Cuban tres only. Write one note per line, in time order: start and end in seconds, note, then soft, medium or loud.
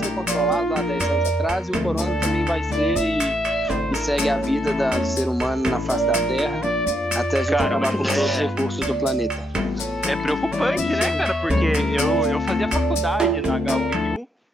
0.03 0.26 A#4 medium
0.27 0.51 D4 medium
0.52 0.99 F4 medium
1.00 1.48 D4 medium
1.49 1.97 A#4 medium
1.98 2.45 D4 medium
2.47 2.71 A4 medium
2.71 2.95 D4 medium
2.95 3.43 A4 medium
3.44 3.92 D5 medium
3.94 4.18 A4 medium
4.18 4.42 C#4 medium
4.43 4.90 E4 medium
4.92 5.39 C#4 medium
5.40 5.88 A4 medium
5.90 6.37 D4 medium
6.38 6.62 F4 medium
6.63 6.86 D4 medium
6.87 7.34 F4 medium
7.35 7.83 D5 medium
7.84 8.08 G4 medium
8.08 8.32 D4 medium
8.33 8.80 F4 medium
8.81 9.29 D4 medium
9.30 9.78 G4 medium
9.79 10.27 C#4 medium
10.28 10.52 E4 medium
10.52 10.76 C#4 medium
10.77 11.24 E4 medium
11.25 11.73 C#5 medium
11.74 11.98 A4 medium
11.98 12.22 D4 medium
12.23 12.70 F4 medium
12.72 13.19 D4 medium
13.20 13.67 A4 medium
13.69 13.92 D4 medium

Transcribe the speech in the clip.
foi controlado lá 10 anos atrás e o corona também vai ser e, e segue a vida da, do ser humano na face da Terra até a gente cara, acabar com é... todos os recursos do planeta. É preocupante, né, cara? Porque eu, eu fazia faculdade na H1N1